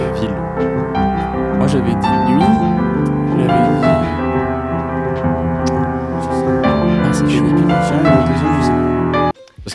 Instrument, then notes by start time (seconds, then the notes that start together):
grand piano
Already playing: C2 E3 C4 A4 C5
0.00 C3
0.36 E3
0.57 C4 A4
0.76 C3
0.95 C2 G5
1.14 E3
1.33 C4 G4
1.51 G2
1.87 E3
2.04 C4 G4 A5
2.23 G2
2.41 D2 G5
2.59 F3
2.77 B3 G4
2.95 D3
3.32 F3
3.49 B3 G4 F5
3.67 D3
3.83 E2 E5
4.01 E3
4.18 C4 G4
4.35 C3
4.71 E3
4.88 C4 G4
5.05 C3
5.24 E2
5.41 E3
5.59 C4 G4
5.76 C3
6.11 E3
6.30 C4 G4
6.47 C3
6.64 D2 D5
6.82 F3
6.98 D4 B4
7.16 D3
7.53 F3
7.69 D4 B4 F5
7.89 D3
8.05 E2 E5
8.24 E3
8.44 D4 G#4
8.61 B2
8.97 E3
9.14 D4 G#4 D5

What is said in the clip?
ville. Moi, j'avais dit nuit. J'avais dit. Je sais plus. Ah, c'est J'ai chaud. dit pipi chien et le deuxième, je sais plus. Parce